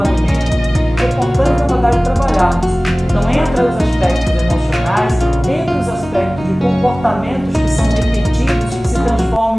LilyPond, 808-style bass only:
\new Staff \with { instrumentName = "808-style bass" } { \clef bass \time 4/4 \key bes \minor \tempo 4 = 128 bes,,8 bes,,8 a,,8 bes,,8. r8 bes,,8 c,16. bes,,16. | f,,8 f,,2 f,,4 r8 | bes,,8 bes,,8 bes,,8 bes,,8. r8 bes,,8. r8 | r1 |
bes,,8 bes,,8 a,,8 bes,,8. r8 bes,,8 c,16. bes,,16. | }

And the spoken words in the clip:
alimento, que é importante, na verdade, trabalharmos. Então, entra os aspectos emocionais, entre os aspectos de comportamentos que são repetidos e que se transformam